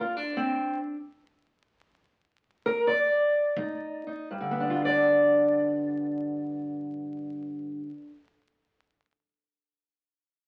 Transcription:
Already playing: D5
0.00 F4
0.17 D4
0.37 C4
2.66 A#4
2.87 D5
3.57 G#2 D#4, kick
4.07 D#4
4.31 G2
4.41 D3
4.51 B3
4.60 D4
4.70 F4
4.85 D5

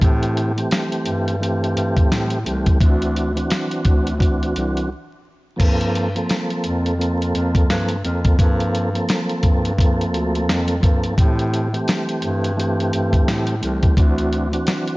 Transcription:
0.00 A2 E3 A3 C4 G4, kick, closed hi-hat
0.23 closed hi-hat
0.37 closed hi-hat
0.56 E3 A3 C4 G4, closed hi-hat
0.71 snare, closed hi-hat
0.92 closed hi-hat
1.06 G2, closed hi-hat
1.28 closed hi-hat
1.40 E3 A3 C4 G4, closed hi-hat
1.64 closed hi-hat
1.76 G2, closed hi-hat
1.97 kick, closed hi-hat
2.11 A2, snare, closed hi-hat
2.30 closed hi-hat
2.44 C2 E3 A3 C4 G4, closed hi-hat
2.66 kick, closed hi-hat
2.80 D2 E3 C4 D4 F#4, kick, closed hi-hat
3.02 closed hi-hat
3.16 closed hi-hat
3.35 E3 C4 D4 F#4, closed hi-hat
3.50 snare, closed hi-hat
3.71 closed hi-hat
3.85 D2, kick, closed hi-hat
4.07 closed hi-hat
4.18 E3 C4 D4 F#4, kick
4.22 closed hi-hat
4.43 closed hi-hat
4.56 C2, closed hi-hat
4.77 closed hi-hat
5.56 G2 F3 A#3 C4 A4, kick, crash
5.61 closed hi-hat
5.81 closed hi-hat
5.95 closed hi-hat
6.15 F3 A#3 C4 A4, closed hi-hat
6.29 snare, closed hi-hat
6.50 closed hi-hat
6.64 F2, closed hi-hat
6.86 closed hi-hat
6.97 F3 A#3 C4 A4, closed hi-hat
7.22 closed hi-hat
7.35 F2, closed hi-hat
7.55 kick, closed hi-hat
7.70 G2, snare, closed hi-hat
7.89 closed hi-hat
8.04 F2 F3 A#3 C4 A4, closed hi-hat
8.25 kick, closed hi-hat
8.38 G2 F3 A#3 C4 A4, kick, closed hi-hat
8.60 closed hi-hat
8.75 closed hi-hat
8.93 F3 A#3 C4 A4, closed hi-hat
9.09 snare, closed hi-hat
9.29 closed hi-hat
9.43 G2, kick, closed hi-hat
9.65 closed hi-hat
9.77 F3 A#3 C4 A4, kick, closed hi-hat
10.01 closed hi-hat
10.14 D2, closed hi-hat
10.35 closed hi-hat
10.49 F2, snare, closed hi-hat
10.68 closed hi-hat
10.80 G2 F3 A#3 C4 A4, kick, closed hi-hat
11.04 closed hi-hat
11.17 A2 E3 A3 C4 G4, kick, closed hi-hat
11.39 closed hi-hat
11.54 closed hi-hat
11.73 E3 A3 C4 G4, closed hi-hat
11.88 snare, closed hi-hat
12.09 closed hi-hat
12.22 G2, closed hi-hat
12.44 closed hi-hat
12.56 E3 A3 C4 G4, closed hi-hat
12.80 closed hi-hat
12.93 G2, closed hi-hat
13.13 kick, closed hi-hat
13.28 A2, snare, closed hi-hat
13.47 closed hi-hat
13.60 C2 E3 A3 C4 G4, closed hi-hat
13.83 kick, closed hi-hat
13.97 D2 E3 C4 D4 F#4, kick, closed hi-hat
14.18 closed hi-hat
14.33 closed hi-hat
14.52 E3 C4 D4 F#4, closed hi-hat
14.67 snare, closed hi-hat
14.88 closed hi-hat

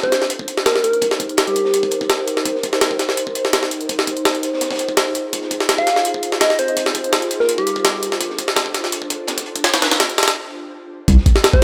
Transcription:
Already playing: D#4 G4 A#4 C5
0.03 C5, kick
0.12 snare, closed hi-hat
0.21 snare, closed hi-hat
0.30 closed hi-hat
0.39 kick
0.48 closed hi-hat
0.57 snare
0.66 A#4, snare, closed hi-hat
0.75 snare
0.84 A#4, closed hi-hat
0.93 closed hi-hat
1.01 kick, closed hi-hat
1.11 snare
1.20 kick, closed hi-hat
1.29 closed hi-hat
1.37 snare, closed hi-hat
1.47 G4, closed hi-hat
1.56 closed hi-hat
1.65 snare
1.74 closed hi-hat
1.83 kick, closed hi-hat
1.91 closed hi-hat
2.01 kick, closed hi-hat
2.10 snare, closed hi-hat
2.27 closed hi-hat
2.37 snare
2.45 kick, closed hi-hat
2.55 snare
2.63 kick, closed hi-hat
2.73 snare, closed hi-hat
2.81 snare, closed hi-hat
2.91 kick
2.99 snare, closed hi-hat
3.09 snare, closed hi-hat
3.17 closed hi-hat
3.27 kick
3.35 closed hi-hat
3.45 snare
3.53 snare, closed hi-hat
3.63 snare
3.71 closed hi-hat
3.81 closed hi-hat
3.89 F4 G#4, kick, closed hi-hat
3.99 snare
4.07 kick, closed hi-hat
4.17 closed hi-hat
4.25 snare, closed hi-hat
4.35 closed hi-hat
4.43 closed hi-hat
4.53 snare
4.61 snare, closed hi-hat
4.71 kick, snare, closed hi-hat
4.75 snare, closed hi-hat
4.79 closed hi-hat
4.88 kick, closed hi-hat
4.97 snare, closed hi-hat
5.15 closed hi-hat
5.33 kick, closed hi-hat
5.42 snare
5.51 kick, closed hi-hat
5.60 snare, closed hi-hat
5.69 snare, closed hi-hat
5.78 F5, kick
5.87 snare, closed hi-hat
5.96 snare, closed hi-hat
6.05 closed hi-hat
6.14 kick
6.23 closed hi-hat
6.32 snare
6.40 D#5, snare, closed hi-hat
6.50 snare
6.59 C5, closed hi-hat
6.68 closed hi-hat
6.77 kick, closed hi-hat
6.86 snare
6.95 kick, closed hi-hat
7.04 closed hi-hat
7.12 snare, closed hi-hat
7.22 closed hi-hat
7.31 closed hi-hat
7.40 A#4, snare
7.49 D4 A4, closed hi-hat
7.58 G4, kick, closed hi-hat
7.67 closed hi-hat
7.76 kick, closed hi-hat
7.85 snare, closed hi-hat
8.03 closed hi-hat
8.12 snare
8.21 kick, closed hi-hat
8.30 snare
8.38 kick, closed hi-hat
8.48 snare, closed hi-hat
8.56 snare, closed hi-hat
8.66 kick
8.74 snare, closed hi-hat
8.84 snare, closed hi-hat
8.92 G4, closed hi-hat
9.02 kick
9.10 kick, closed hi-hat
9.27 kick, snare, closed hi-hat
9.38 kick, snare, closed hi-hat
9.46 closed hi-hat
9.56 kick, closed hi-hat
9.64 snare, closed hi-hat
9.73 snare, closed hi-hat
9.82 snare, closed hi-hat
9.91 snare, closed hi-hat
10.00 snare, closed hi-hat
10.09 closed hi-hat
10.18 snare, closed hi-hat
10.23 snare, closed hi-hat
10.28 snare, closed hi-hat
11.08 C2 C4 D#4 G4 A#4, kick, closed hi-hat
11.18 snare
11.26 kick, closed hi-hat
11.35 snare, closed hi-hat
11.44 snare, closed hi-hat
11.53 C5, kick

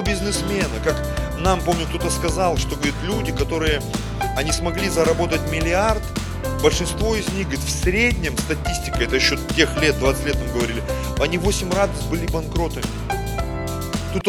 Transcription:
0.05 C2 D3 G3 C4 E4 E5, kick, crash
0.20 closed hi-hat
0.34 D3 E3 C4, closed hi-hat
0.48 closed hi-hat
0.61 C2, snare, clap
0.75 closed hi-hat
0.89 C2 D4 D5, closed hi-hat
1.04 closed hi-hat
1.17 C2 D3 E3 C4 D4 D5, kick, closed hi-hat
1.31 closed hi-hat
1.45 C2, kick, snare, closed hi-hat
1.60 closed hi-hat
1.72 C2, snare, clap
1.87 closed hi-hat
2.00 C2 C4 C5, closed hi-hat
2.15 closed hi-hat
2.27 A1 C3 G3 A3 E4 B4, kick, closed hi-hat
2.43 closed hi-hat
2.56 kick, closed hi-hat
2.70 closed hi-hat
2.83 A1, snare, clap
3.11 A1 C3 G3 B3, closed hi-hat
3.25 closed hi-hat
3.39 A1, kick, closed hi-hat
3.53 closed hi-hat
3.67 A1, kick, snare, closed hi-hat
3.80 closed hi-hat
3.94 A1, snare, clap
4.21 A1 G4 G5, closed hi-hat
4.36 closed hi-hat
4.49 F1 F3 E4 E5, kick, closed hi-hat
4.78 F3 G3 C4, closed hi-hat
4.91 closed hi-hat
5.05 F1, snare, clap
5.32 F1 D4 D5, closed hi-hat
5.47 closed hi-hat
5.61 F1 D4 D5, kick, closed hi-hat
5.75 closed hi-hat
5.89 F1, kick, snare, closed hi-hat
6.03 closed hi-hat
6.16 F1, snare, clap
6.31 closed hi-hat
6.43 F1 C4 C5, closed hi-hat
6.59 closed hi-hat
6.71 D2 E3 F3 A3 C4 D4, kick, closed hi-hat
6.87 closed hi-hat
7.00 kick, closed hi-hat
7.14 closed hi-hat
7.28 D2, snare, clap
7.55 D2, closed hi-hat
7.69 closed hi-hat
7.82 D2, kick, closed hi-hat
7.96 closed hi-hat
8.10 D2, kick, snare, closed hi-hat
8.24 closed hi-hat
8.38 D2, snare, clap
8.53 closed hi-hat
8.65 D2 F4 F5, kick, open hi-hat
8.81 closed hi-hat
8.93 C2 C3 D3 E3 G3 C4 D4 E4 E5, kick, closed hi-hat
9.09 closed hi-hat
9.23 closed hi-hat
9.37 closed hi-hat
9.49 C2, snare, clap
9.64 closed hi-hat
9.77 C2 D4 D5, closed hi-hat
9.92 closed hi-hat
10.04 C2 D3 E3 C4 D4 D5, kick, closed hi-hat
10.20 closed hi-hat
10.33 C2, kick, snare, closed hi-hat
10.47 closed hi-hat
10.61 C2, snare, clap
10.75 closed hi-hat
10.88 C2 C4 C5, closed hi-hat
11.03 closed hi-hat
11.15 A1 C3 G3 A3 E4 B4, kick, closed hi-hat
11.32 closed hi-hat
11.45 kick, closed hi-hat
11.59 closed hi-hat
11.72 A1, snare, clap
12.00 A1, closed hi-hat
12.14 closed hi-hat
12.28 A1, kick, closed hi-hat
12.42 closed hi-hat
12.56 A1, kick, snare, closed hi-hat
12.70 closed hi-hat
12.82 A1, snare, clap
12.98 closed hi-hat
13.10 A1 G4 G5, closed hi-hat
13.26 closed hi-hat
13.38 F1 F3 G3 C4 E4 G4 E5, kick, closed hi-hat
13.67 closed hi-hat
13.81 closed hi-hat
13.94 F1, snare, clap
14.08 closed hi-hat

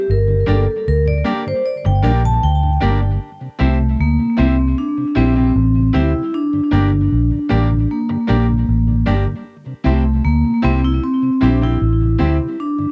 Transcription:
0.09 G1 A#4
0.28 G2 D3
0.47 G1 G3 A#3 D4 G4 A4 A#4 D5
0.88 D2 A#4
1.06 G2 D3 D5
1.24 G3 A#3 D4 G4 A#4 D5
1.46 G2 D3 C5
1.66 D5
1.85 G1 G2 D3 G5, muted clean electric guitar stroke
2.02 A#1 G3 A#3 D4 G4 A#4 D5
2.24 G2 D3 D4 G4 A5
2.43 D2 G5
2.63 G2 D3
2.80 G1 G3 A#3 D4 G4 A#4 D5
3.01 G2 D3 D4 G4
3.41 C3
3.59 C2 G3 A3 C4 E4 G4 C5 E5
3.81 C3
4.00 D2 A#3
4.20 C3
4.37 C2 G3 C4 E4 G4 C5 E5
4.58 C3
4.78 D4
4.98 C3
5.15 A#1 G3 C4 E4 G4 C5 E5
5.35 C3 C4 E4 G4, muted clean electric guitar stroke
5.56 A1
5.75 C3
5.93 D2 G3 C4 E4 G4 C5 E5
6.14 C3 E4 G4
6.34 D4
6.53 G2 D3
6.71 G1 G3 A#3 D4 G4 A#4 D5
6.92 G2 D3
7.12 A#1
7.31 G2 D3
7.49 A1 G3 A#3 D4 G4 A#4 D5
7.71 G2 D3
7.91 A#3
8.09 G2 D3 D4 G4, muted clean electric guitar stroke
8.27 A#1 G3 A#3 D4 G4 A#4 D5
8.49 G2 D3
8.69 A1
8.88 G2 D3
9.06 G1 G3 A#3 D4 G4 A#4 D5
9.27 G2 D3
9.66 C3
9.84 C2 G3 A3 C4 E4 G4 C5
10.05 C3
10.25 D2 A#3
10.45 C3
10.62 C2 G3 C4 E4 G4 C5
10.83 C3 E4
11.04 C4
11.22 C3
11.41 A#1 G3 C4 D4 E4 G4 C5
11.61 C3 C4 E4 G4, muted clean electric guitar stroke
11.81 A1
12.01 C3
12.19 D2 G3 C4 E4 G4 C5
12.40 C3 E4 G4
12.60 D4
12.79 G2 D3

